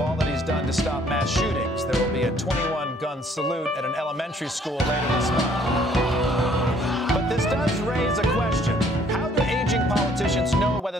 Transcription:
Already playing: steel-string acoustic guitar E2, fingered electric bass E2, five-string banjo G4
0.07 mid tom
0.20 steel-string acoustic guitar B3, five-string banjo G4, clean electric guitar E5, kick, floor tom
0.49 steel-string acoustic guitar G3, five-string banjo F#4, floor tom
0.64 floor tom
0.77 steel-string acoustic guitar E3, five-string banjo E4, kick, snare, floor tom
0.93 floor tom
1.06 steel-string acoustic guitar A3, clean electric guitar D5, floor tom
1.21 steel-string acoustic guitar B3, mid tom
1.35 steel-string acoustic guitar F#4, five-string banjo F#4, clean electric guitar C#5, kick, floor tom, mid tom
1.50 floor tom
1.64 steel-string acoustic guitar B2, five-string banjo E4
1.93 steel-string acoustic guitar G3, clean electric guitar B4, kick, snare
2.08 floor tom
2.22 steel-string acoustic guitar E2, floor tom, mid tom
2.37 mid tom
2.50 clean electric guitar D5, kick, crash
3.38 clean electric guitar C#5
3.66 clean electric guitar D5
4.79 fingered electric bass B1, steel-string acoustic guitar B2 F#3 B3 C#4 F#4, five-string banjo B4, clean electric guitar F#5, kick, floor tom, crash
5.08 fingered electric bass B1, steel-string acoustic guitar B3 C#4 F#4, five-string banjo F#4, clean electric guitar D5, floor tom, mid tom
5.24 floor tom
5.36 steel-string acoustic guitar F#3 B3 C#4 F#4, five-string banjo C#4, snare
5.64 steel-string acoustic guitar B3 C#4 F#4, five-string banjo B4, clean electric guitar C#5, floor tom
5.94 fingered electric bass B1, steel-string acoustic guitar B2 F#3 B3 C#4 F#4, five-string banjo F#4, clean electric guitar B4, kick, floor tom
6.09 floor tom
6.23 steel-string acoustic guitar B3 C#4 F#4, five-string banjo C#4, kick
6.38 floor tom, mid tom
6.51 steel-string acoustic guitar F#3 B3 C#4 F#4, five-string banjo B4, floor tom
6.67 floor tom, mid tom
6.80 steel-string acoustic guitar B3 C#4 F#4
7.09 fingered electric bass A1, steel-string acoustic guitar A2 E3 F#3 A3 C#4 F#4, five-string banjo E4, clean electric guitar F#5, kick, floor tom
7.37 fingered electric bass A1, steel-string acoustic guitar F#3 A3 C#4 F#4, five-string banjo A4, clean electric guitar E5, floor tom, mid tom
7.52 floor tom
7.67 steel-string acoustic guitar F#3 A3 C#4 F#4, five-string banjo F#4, snare, mid tom
7.95 steel-string acoustic guitar F#3 A3 C#4 F#4, five-string banjo E4, clean electric guitar D5, floor tom
8.23 fingered electric bass A1, steel-string acoustic guitar A2 E3 F#3 A3 C#4 F#4, five-string banjo A4, clean electric guitar C#5, kick, floor tom
8.38 floor tom
8.52 steel-string acoustic guitar F#3 A3 C#4 F#4, five-string banjo F#4, kick
8.67 floor tom, mid tom
8.80 steel-string acoustic guitar F#3 A3 C#4 F#4, five-string banjo E4, snare, floor tom
8.95 floor tom, mid tom
9.09 steel-string acoustic guitar F#3 A3 C#4 F#4, five-string banjo A4
9.37 fingered electric bass B1, steel-string acoustic guitar B2 F#3 B3, five-string banjo B4, clean electric guitar A5, kick, floor tom
9.41 steel-string acoustic guitar C#4 F#4
9.66 fingered electric bass B1, steel-string acoustic guitar B3 C#4 F#4, five-string banjo F#4, clean electric guitar F#5, floor tom, mid tom
9.81 floor tom
9.95 steel-string acoustic guitar F#3 B3 C#4 F#4, five-string banjo C#4, snare
10.24 steel-string acoustic guitar B3 C#4 F#4, five-string banjo B4, clean electric guitar E5, floor tom
10.52 fingered electric bass B1, steel-string acoustic guitar B2 F#3 B3 C#4 F#4, clean electric guitar B5, kick, floor tom
10.66 floor tom

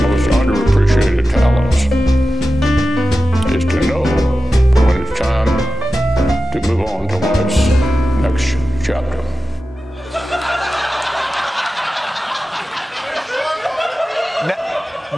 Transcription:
Already playing: upright bass C2, grand piano F3 G3 A#3 D4
0.30 upright bass A1, grand piano C4, kick, snare, hi-hat pedal
0.52 grand piano A#3, muted upright bass stroke, snare
0.65 upright bass G1, grand piano G3, brush sweep, kick, snare
0.89 grand piano F3 A#3 B3 D#4
1.01 upright bass A#1, kick, snare, hi-hat pedal
1.24 snare
1.35 upright bass B1, grand piano A#3, brush sweep, kick, snare
1.71 upright bass C#2, kick, snare, hi-hat pedal
1.91 grand piano C4
2.06 upright bass C2, brush sweep, kick, snare
2.28 muted upright bass stroke
2.41 upright bass D2, kick, snare, hi-hat pedal
2.62 grand piano D4, snare
2.76 upright bass G2, brush sweep, kick, snare
2.97 grand piano B3
3.11 upright bass F2, kick, snare, hi-hat pedal
3.33 grand piano A3, snare
3.45 upright bass E2, grand piano C4, brush sweep, kick, snare
3.68 grand piano D4, snare
3.80 upright bass D2, grand piano C4, kick, snare, hi-hat pedal
4.04 grand piano E3 G3 B3 D4, snare
4.16 upright bass C2, brush sweep, kick, snare
4.52 upright bass B1, grand piano G4, kick, snare, hi-hat pedal
4.75 grand piano D2 F3 A3 C4 E4 A4, snare
4.87 upright bass D2, brush sweep, kick, snare
5.09 grand piano B4, muted upright bass stroke
5.22 upright bass C2, kick, snare, hi-hat pedal
5.45 grand piano F3 A3 C4 E4, snare
5.57 upright bass A1, grand piano C5, brush sweep, kick, snare
5.81 grand piano D5
5.92 upright bass B1, grand piano E5, kick, snare, hi-hat pedal
6.16 grand piano F3 G#3 B3 C#4, snare
6.28 upright bass C#2, grand piano F5, brush sweep, kick, snare
6.63 upright bass F2, kick, snare, hi-hat pedal
6.85 muted upright bass stroke, snare
6.98 upright bass G2
7.10 snare
7.21 grand piano F3 G#3 B3 D#4, muted upright bass stroke, snare
7.34 upright bass G#2, snare, hi-hat pedal
7.56 grand piano C3, kick, crash
7.66 upright bass C2, grand piano B2, kick, crash
7.71 grand piano D4 C5
7.82 grand piano E4
7.91 cymbal swell

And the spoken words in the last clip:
most underappreciated talents is to know when it's time to move on to life's next chapter. Ne-